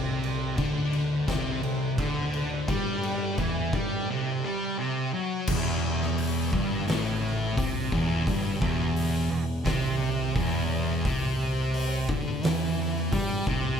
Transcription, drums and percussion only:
0.23 crash
0.58 kick, crash
0.93 crash
1.28 kick, snare, crash
1.63 crash
1.98 kick, crash
2.33 crash
2.68 kick, crash
3.03 crash
3.38 kick, crash
3.73 kick, crash
5.47 kick, crash
6.02 snare
6.18 open hi-hat
6.53 kick
6.88 snare, open hi-hat
7.58 kick, open hi-hat
7.92 kick
8.27 kick, open hi-hat
8.62 kick
8.96 open hi-hat
9.65 kick, snare, open hi-hat
10.36 kick, open hi-hat
11.05 kick, open hi-hat
11.74 open hi-hat
12.09 kick
12.43 snare, open hi-hat
13.12 kick, open hi-hat
13.47 kick

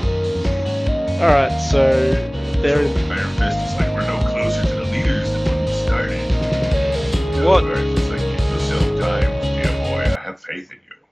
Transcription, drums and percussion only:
0.03 kick, closed hi-hat
0.24 open hi-hat
0.44 kick, snare, closed hi-hat
0.66 open hi-hat
0.86 kick, closed hi-hat
1.07 open hi-hat
1.28 kick, snare, closed hi-hat
1.50 open hi-hat
1.71 kick, closed hi-hat
1.92 open hi-hat
2.12 kick, snare, closed hi-hat
2.34 open hi-hat
2.53 kick, closed hi-hat
2.75 open hi-hat
2.95 kick, snare, closed hi-hat
3.17 open hi-hat
3.38 kick, closed hi-hat
3.59 open hi-hat
3.79 kick, snare, closed hi-hat
4.01 open hi-hat
4.21 kick, closed hi-hat
4.42 open hi-hat
4.63 kick, snare, closed hi-hat
4.84 open hi-hat
5.04 kick, closed hi-hat
5.25 open hi-hat
5.46 kick, snare, closed hi-hat
5.67 open hi-hat
5.87 kick, closed hi-hat
6.09 open hi-hat
6.30 kick, snare
6.41 snare
6.52 snare
6.62 snare
6.71 kick, crash, tambourine
6.92 hi-hat pedal, open hi-hat, tambourine
7.13 kick, snare, hi-hat pedal, open hi-hat, tambourine
7.32 hi-hat pedal, open hi-hat, tambourine
7.55 kick, hi-hat pedal, open hi-hat, tambourine
7.76 hi-hat pedal, open hi-hat
7.96 kick, snare, hi-hat pedal, open hi-hat, tambourine
8.17 hi-hat pedal, open hi-hat, tambourine
8.39 kick, hi-hat pedal, open hi-hat, tambourine
8.59 hi-hat pedal, open hi-hat, tambourine
8.80 kick, snare, hi-hat pedal, open hi-hat, tambourine
9.01 hi-hat pedal, open hi-hat, tambourine
9.22 kick, hi-hat pedal, open hi-hat
9.43 hi-hat pedal, open hi-hat, tambourine
9.64 kick, snare, hi-hat pedal, open hi-hat, tambourine
9.84 hi-hat pedal, open hi-hat, tambourine
10.05 kick, hi-hat pedal, open hi-hat, tambourine

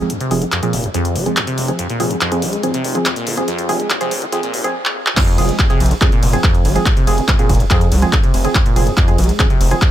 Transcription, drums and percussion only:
0.10 closed hi-hat
0.20 closed hi-hat
0.31 open hi-hat
0.42 closed hi-hat
0.52 clap, closed hi-hat
0.63 closed hi-hat
0.73 open hi-hat
0.84 closed hi-hat
0.94 closed hi-hat
1.05 closed hi-hat
1.16 open hi-hat
1.26 closed hi-hat
1.37 clap, closed hi-hat
1.47 closed hi-hat
1.58 open hi-hat
1.68 closed hi-hat
1.79 closed hi-hat
1.90 closed hi-hat
2.00 open hi-hat
2.11 closed hi-hat
2.21 clap, closed hi-hat
2.32 closed hi-hat
2.42 open hi-hat
2.53 closed hi-hat
2.63 closed hi-hat
2.74 closed hi-hat
2.84 open hi-hat
2.95 closed hi-hat
3.06 clap, closed hi-hat
3.16 closed hi-hat
3.27 open hi-hat
3.37 closed hi-hat
3.48 closed hi-hat
3.59 closed hi-hat
3.69 open hi-hat
3.80 closed hi-hat
3.90 clap, closed hi-hat
4.01 closed hi-hat
4.11 open hi-hat
4.22 closed hi-hat
4.32 closed hi-hat
4.43 closed hi-hat
4.54 open hi-hat
4.64 closed hi-hat
4.85 clap
5.07 clap
5.17 kick, clap, closed hi-hat, ride, crash
5.28 closed hi-hat
5.38 open hi-hat, ride
5.49 closed hi-hat
5.59 kick, clap, closed hi-hat, ride
5.70 closed hi-hat
5.80 open hi-hat, ride
5.86 closed hi-hat
5.91 closed hi-hat
6.01 kick, clap, closed hi-hat
6.12 closed hi-hat
6.23 open hi-hat, ride
6.33 closed hi-hat
6.44 kick, clap, closed hi-hat, ride
6.54 closed hi-hat
6.65 open hi-hat, ride
6.76 closed hi-hat
6.86 kick, clap, closed hi-hat, ride
6.97 closed hi-hat
7.07 open hi-hat, ride
7.18 closed hi-hat
7.28 kick, clap, closed hi-hat, ride
7.39 closed hi-hat
7.49 kick, open hi-hat, ride
7.55 closed hi-hat
7.60 closed hi-hat
7.71 kick, clap, closed hi-hat, ride
7.81 closed hi-hat
7.92 open hi-hat, ride
8.02 closed hi-hat
8.13 kick, clap, closed hi-hat
8.23 closed hi-hat
8.34 open hi-hat, ride
8.45 closed hi-hat
8.55 kick, clap, closed hi-hat, ride
8.66 closed hi-hat
8.76 open hi-hat, ride
8.87 closed hi-hat
8.97 kick, clap, closed hi-hat, ride
9.08 closed hi-hat
9.18 open hi-hat, ride
9.24 closed hi-hat
9.29 closed hi-hat
9.40 kick, clap, closed hi-hat, ride
9.50 closed hi-hat
9.61 open hi-hat, ride
9.71 closed hi-hat
9.82 kick, clap, closed hi-hat, ride

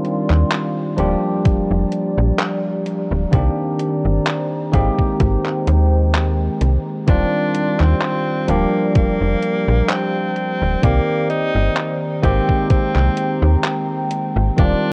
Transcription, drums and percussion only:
0.05 closed hi-hat
0.30 clap
0.52 clap, closed hi-hat
0.98 closed hi-hat
1.45 kick, closed hi-hat
1.92 closed hi-hat
2.39 clap, closed hi-hat
2.86 closed hi-hat
3.33 kick, closed hi-hat
3.80 closed hi-hat
4.27 clap, closed hi-hat
4.74 kick, closed hi-hat
4.99 kick
5.20 kick, closed hi-hat
5.46 clap
5.67 closed hi-hat
6.14 clap, closed hi-hat
6.61 closed hi-hat
7.08 kick, closed hi-hat
7.55 closed hi-hat
7.80 clap
8.02 clap, closed hi-hat
8.48 closed hi-hat
8.95 kick, closed hi-hat
9.42 closed hi-hat
9.89 clap, closed hi-hat
10.36 closed hi-hat
10.83 kick, closed hi-hat
11.30 closed hi-hat
11.77 clap, closed hi-hat
12.24 kick, closed hi-hat
12.49 kick
12.70 kick, closed hi-hat
12.96 clap
13.17 closed hi-hat
13.64 clap, closed hi-hat
14.11 closed hi-hat
14.58 kick, closed hi-hat

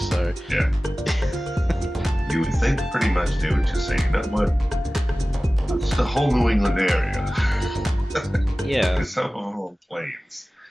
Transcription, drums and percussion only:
0.00 muted conga, low conga, shaker
0.12 kick, clap, high conga, shaker
0.25 muted conga
0.36 shaker
0.48 high conga, shaker
0.60 kick, muted conga, low conga, shaker
0.74 clap
0.84 cross-stick, muted conga, shaker
0.98 high conga, low conga, shaker
1.08 kick, cross-stick, clap, muted conga, shaker
1.22 cross-stick, high conga
1.33 high conga, shaker
1.46 muted conga, high conga, shaker
1.57 kick, low conga, shaker
1.70 djembe slap, muted conga
1.81 djembe tone, shaker
1.95 muted conga, djembe slap, low conga, shaker
2.05 kick, clap, high conga, shaker
2.19 muted conga
2.29 cross-stick, djembe tone, shaker
2.43 shaker
2.54 kick, muted conga, djembe tone, shaker
2.77 cross-stick, muted conga, shaker
2.92 shaker
3.02 kick, clap, muted conga, shaker
3.26 djembe slap, high conga, shaker
3.39 muted conga, high conga, shaker
3.50 kick, low conga, shaker
3.64 djembe slap, muted conga
3.75 djembe tone, shaker
3.88 djembe slap, muted conga, low conga, shaker
3.99 kick, clap, high conga, shaker
4.13 muted conga
4.23 djembe tone, shaker
4.37 high conga, shaker
4.47 kick, muted conga, low conga, shaker
4.61 clap, djembe tone
4.71 cross-stick, muted conga, shaker
4.85 high conga, djembe tone, low conga, shaker
4.96 kick, cross-stick, clap, shaker
5.09 cross-stick, high conga
5.20 high conga, djembe tone, shaker
5.33 muted conga, djembe slap, high conga, shaker
5.44 kick, low conga, shaker
5.57 muted conga, djembe slap
5.68 djembe tone, shaker
5.81 muted conga, djembe slap, low conga, shaker
5.92 kick, clap, high conga, shaker
6.06 muted conga
6.16 cross-stick, djembe tone, shaker
6.30 shaker
6.41 kick, muted conga, djembe tone, shaker
6.65 cross-stick, muted conga, shaker
6.79 shaker
6.89 kick, clap, muted conga, shaker
7.13 djembe slap, high conga, shaker
7.27 muted conga, high conga, shaker
7.38 kick, low conga, shaker
7.52 djembe slap, muted conga
7.62 djembe tone, shaker
7.75 djembe slap, muted conga, low conga, shaker
7.86 kick, clap, high conga, shaker
8.00 muted conga
8.10 djembe tone, shaker
8.23 high conga, shaker
8.34 kick, muted conga, low conga, shaker
8.48 clap, djembe tone
8.59 cross-stick, muted conga, shaker
8.72 djembe tone, high conga, low conga, shaker
8.83 kick, cross-stick, clap, shaker
8.97 cross-stick, high conga

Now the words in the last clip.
So Yeah. you would think pretty much they would just say, you know what? It's the whole New England area. yeah, Because some of them are on planes.